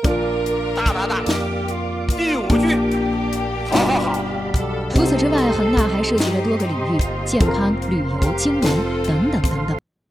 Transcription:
0.03 1.24 A#1 medium
0.03 1.23 A#2 soft
0.03 2.45 A#3 soft
0.03 3.69 A#3 medium
0.03 2.46 D4 soft
0.03 1.24 D4 medium
0.03 1.24 F4 medium
0.03 2.47 F4 medium
0.03 1.24 A#4 medium
0.03 2.48 D5 soft
0.03 2.48 F5 soft
0.03 3.69 D6 medium
0.03 kick medium
0.03 closed hi-hat medium
0.07 0.90 A#4 medium
0.46 closed hi-hat soft
0.86 1.31 A4 medium
0.86 kick medium
0.86 closed hi-hat medium
1.26 2.08 F2 medium
1.26 1.72 G4 medium
1.26 1.70 G4 medium
1.26 snare medium
1.26 closed hi-hat medium
1.68 2.10 F4 medium
1.68 2.11 F4 medium
1.68 closed hi-hat soft
2.08 2.46 A1 medium
2.08 2.48 F4 medium
2.08 2.54 F4 medium
2.08 kick medium
2.08 closed hi-hat medium
2.49 3.73 A#1 medium
2.49 3.69 A#2 medium
2.49 3.72 A#3 medium
2.49 4.51 A#3 medium
2.49 3.71 D4 soft
2.49 4.52 D4 medium
2.49 3.71 G4 medium
2.49 4.52 G4 medium
2.49 4.29 G4 medium
2.49 4.93 D5 soft
2.49 3.72 G5 soft
2.49 kick medium
2.49 closed hi-hat medium
2.91 closed hi-hat soft
3.33 closed hi-hat medium
3.72 4.51 G1 medium
3.72 4.91 G2 medium
3.72 4.95 B2 medium
3.72 4.95 D4 soft
3.72 4.95 F4 medium
3.72 4.95 G4 medium
3.72 7.37 G4 soft
3.72 4.96 D5 medium
3.72 4.94 F5 soft
3.72 4.94 B5 medium
3.72 snare loud
3.72 closed hi-hat medium
4.14 closed hi-hat soft
4.54 4.92 B1 medium
4.54 4.96 A4 medium
4.54 4.94 A4 medium
4.54 kick medium
4.54 closed hi-hat medium
4.93 6.18 C2 medium
4.93 6.14 C3 medium
4.93 7.35 C4 medium
4.93 6.15 C4 medium
4.93 7.36 D#4 soft
4.93 6.15 D#4 medium
4.93 6.15 A4 medium
4.93 9.79 C5 medium
4.93 7.38 D#5 soft
4.93 9.79 C6 medium
4.93 kick medium
4.93 closed hi-hat medium
4.97 5.03 F#4 soft
4.97 6.23 A4 loud
5.04 7.40 G4 medium
5.38 closed hi-hat soft
5.77 kick medium
5.77 closed hi-hat medium
6.18 6.96 G2 medium
6.18 7.00 C4 soft
6.18 7.38 D#4 medium
6.18 7.01 G4 medium
6.18 snare medium
6.18 closed hi-hat medium
6.60 closed hi-hat soft
6.99 7.37 G1 medium
6.99 8.19 A#3 soft
6.99 8.19 C4 soft
6.99 7.82 F4 medium
6.99 7.79 F4 medium
6.99 kick medium
6.99 closed hi-hat medium
7.40 8.59 F1 medium
7.40 8.60 C4 soft
7.40 8.61 F4 medium
7.40 7.47 A4 soft
7.40 8.61 A#4 medium
7.40 8.61 F5 medium
7.40 kick medium
7.40 closed hi-hat medium
7.48 8.67 A#4 medium
7.82 closed hi-hat soft
8.22 8.60 G4 medium
8.22 8.66 G4 medium
8.22 kick medium
8.22 closed hi-hat medium
8.62 9.40 F1 medium
8.62 9.79 C4 medium
8.62 9.79 F4 soft
8.62 9.79 F4 medium
8.62 9.79 A4 medium
8.62 9.55 A4 medium
8.62 9.79 A4 medium
8.62 9.55 A4 medium
8.62 9.79 F5 soft
8.62 snare medium
8.62 closed hi-hat medium
9.04 closed hi-hat soft
9.44 9.79 A1 medium
9.44 kick medium
9.44 closed hi-hat medium

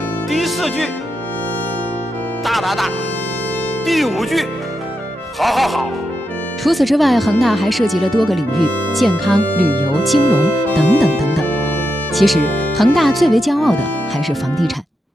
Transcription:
0.00 0.73 A1 medium
0.00 0.27 E4 medium
0.00 0.23 F4 medium
0.00 0.29 A4 loud
0.27 0.96 F3 loud
0.27 0.63 F4 medium
0.27 0.99 A4 loud
0.27 1.00 C5 loud
0.64 1.03 C4 medium
1.00 2.48 A#1 medium
1.00 2.48 F3 medium
1.00 1.48 D4 medium
1.00 2.14 G4 loud
1.00 2.10 A#4 loud
1.74 2.10 F4 medium
2.12 2.50 E4 medium
2.12 2.54 G4 loud
2.12 2.54 A#4 medium
2.51 5.17 C2 medium
2.51 4.04 F3 medium
2.51 4.23 A4 loud
2.51 5.16 A4 medium
2.51 4.25 C5 loud
4.02 5.21 E3 medium
4.22 4.40 A#4 medium
4.22 4.40 D5 loud
4.40 4.60 C5 medium
4.40 4.63 E5 loud
4.59 4.79 D5 medium
4.59 4.79 F5 loud
4.78 4.99 E5 medium
4.78 5.00 G5 loud
4.97 5.17 D5 medium
4.97 5.15 F5 medium
5.16 5.35 C5 medium
5.16 5.34 E5 loud
5.34 5.53 A#4 medium
5.34 5.54 D5 medium
5.52 6.19 F2 medium
5.52 5.69 A3 medium
5.52 6.29 G4 medium
5.52 5.88 A4 medium
5.52 5.91 C5 loud
5.89 6.07 A3 medium
5.89 5.98 G4 medium
5.89 6.11 A#4 medium
6.07 6.28 A4 medium
6.07 6.28 C5 medium
6.26 6.91 F2 medium
6.26 6.44 A3 medium
6.26 6.99 F4 medium
6.26 6.74 A#4 medium
6.26 6.74 D5 loud
6.64 6.80 A3 medium
6.99 7.65 F#2 medium
6.99 7.16 D4 medium
6.99 7.72 E4 medium
6.99 7.69 A4 medium
6.99 7.69 C5 loud
7.37 7.53 D4 medium
7.72 8.39 F#2 medium
7.72 7.89 D4 medium
7.72 8.49 D4 medium
7.72 8.28 F#4 loud
7.72 8.28 A4 loud
8.11 8.27 D4 medium
8.28 8.46 F#4 medium
8.28 8.46 A4 medium
8.47 9.12 G2 loud
8.47 8.64 A#3 medium
8.47 8.84 E4 medium
8.47 9.19 C5 loud
8.47 9.21 E5 loud
8.85 9.01 A#3 medium
8.85 9.94 D4 medium
9.19 9.84 G2 medium
9.19 9.37 A#3 medium
9.19 9.91 D5 loud
9.19 9.92 F5 loud
9.55 9.71 A#3 medium
9.92 10.57 C2 loud
9.92 10.09 G3 medium
9.92 11.37 E4 loud
9.92 10.67 C5 loud
9.92 10.64 E5 loud
10.28 10.44 G3 medium
10.65 11.30 C2 loud
10.65 10.81 G3 medium
10.65 11.21 G4 loud
10.65 11.19 C5 loud
11.00 11.16 G3 medium
11.19 11.36 A4 loud
11.19 11.40 C5 loud
11.36 12.02 D2 loud
11.36 11.53 F3 loud
11.36 11.84 F4 loud
11.36 12.08 A4 loud
11.36 12.12 D5 loud
11.75 11.91 F3 medium
12.10 12.75 D2 loud
12.10 12.27 F3 medium
12.10 12.81 D4 loud
12.10 12.85 F4 loud
12.10 12.46 A4 loud
12.45 12.63 F3 medium
12.45 12.82 G4 loud
12.82 13.40 C2 loud
12.82 12.99 F3 medium
12.82 13.56 F4 loud
12.82 13.30 F4 loud
12.82 13.31 A4 loud
13.20 13.36 F3 medium
13.56 14.25 C2 medium
13.56 13.75 A#3 medium
13.56 14.30 E4 loud
13.56 13.93 E4 medium
13.56 14.30 G4 loud
13.94 14.13 A#3 medium
13.94 14.34 D4 medium
14.33 14.74 F2 medium
14.33 14.51 A3 medium
14.33 14.74 C4 medium
14.33 14.74 F4 loud

